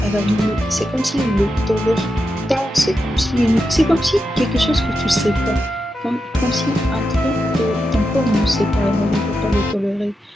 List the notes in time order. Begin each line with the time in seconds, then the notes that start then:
Already playing: A2
0.00 A1
0.18 A3 C4 E4 C5, closed hi-hat
0.29 closed hi-hat
0.38 B1 B2 E5, snare, closed hi-hat
0.57 F2 F3 A3 C4 E4 C5, kick, closed hi-hat
0.61 D5
0.78 A1 A2, closed hi-hat
0.97 A3 C4 E4 C5, closed hi-hat
1.17 D2 D3 C5, snare, closed hi-hat
1.37 A3 C4 E4 A4 C5, kick, closed hi-hat
1.57 A1 A2, kick, closed hi-hat
1.77 A3 C4 E4 C5, closed hi-hat
1.97 B1 B2, snare, closed hi-hat
2.16 F2 F3 A3 C4 E4 C5, kick, closed hi-hat
2.27 closed hi-hat
2.37 A1 A2, closed hi-hat
2.57 A3 C4 E4 C5, closed hi-hat
2.77 D2 D3, snare, closed hi-hat
2.97 A3 C4 E4 C5, kick, closed hi-hat
3.17 F1 F2, kick, closed hi-hat
3.37 F3 C4 F4 C5, closed hi-hat
3.47 closed hi-hat
3.56 G1 G2 E5, snare, closed hi-hat
3.76 C2 C3 F3 C4 F4 C5 D5, kick, closed hi-hat
3.96 F1 F2 C5, closed hi-hat
4.16 F3 C4 F4 C5, closed hi-hat
4.36 A1 A2, snare, closed hi-hat
4.55 F3 C4 F4 C5 E5, kick, snare, closed hi-hat
4.76 F1 F2 F5, kick, closed hi-hat
4.95 F3 C4 F4 C5, closed hi-hat
5.16 G1 G2, snare, closed hi-hat
5.35 C2 C3 F3 C4 F4 C5, kick, closed hi-hat
5.46 closed hi-hat
5.56 kick, crash
5.94 B4
6.34 A1 A2 E3 A3 C4 E4 C5, kick, crash
6.54 A1, open hi-hat
6.74 A1 A2 E3 A3 C4 E4 C5, snare, open hi-hat
6.85 kick
6.94 A1 A2 E3 A3 C4 E4 C5, open hi-hat
7.14 A1 A2 E3 A3 C4 E4 C5 E5, kick, open hi-hat
7.35 A1, open hi-hat
7.54 E2 A2 E3 A3 C4 E4 C5 D5, snare, open hi-hat
7.73 E2 A2 E3 A3 C4 E4 C5, open hi-hat
7.93 A1 A2 E3 A3 C4 E4 C5, kick, open hi-hat
8.14 A1 C5, open hi-hat
8.25 snare
8.32 A1 A2 E3 A3 C4 E4 B4 C5, snare, open hi-hat
8.44 kick
8.53 A1 A2 E3 A3 C4 E4 A4 C5, open hi-hat
8.72 A1 A2 E3 A3 C4 E4 C5, kick, open hi-hat
8.93 A1, open hi-hat
9.12 E2 A2 E3 A3 C4 E4 B4 C5, snare, open hi-hat
9.32 G1 A2 E3 A3 C4 E4 B4 C5, open hi-hat
9.51 F1 F3 A3 C4 F4 A4 C5, kick, crash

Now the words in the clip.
Alors c'est comme s'il ne le tolère pas, c'est comme, si, c'est comme si quelque chose que tu ne sais pas comme, si un truc que ton corps ne sait pas, il ne va pas le tolérer.